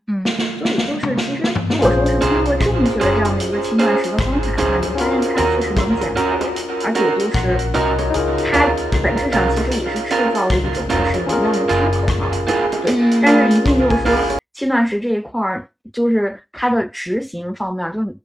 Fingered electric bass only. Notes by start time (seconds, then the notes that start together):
1.83 A#1
2.23 C2
2.61 A#1
3.03 F#1
4.19 G#1
4.61 C#2
5.39 D#2
7.35 A#1
7.76 C2
8.15 C#2
8.55 D#2
8.93 C#2
9.33 C2
10.51 C#2
10.91 F1
11.71 F#1
13.66 C#2
14.07 G#1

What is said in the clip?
嗯，所以就是其实如果说是通过正确的这样的一个轻断食的方法的话，你会发现它确实能减肥，而且就是它本质上其实也是制造了一种就是能量的缺口嘛。对，但是一定就是说，轻断食这一块儿，就是它的执行方面，就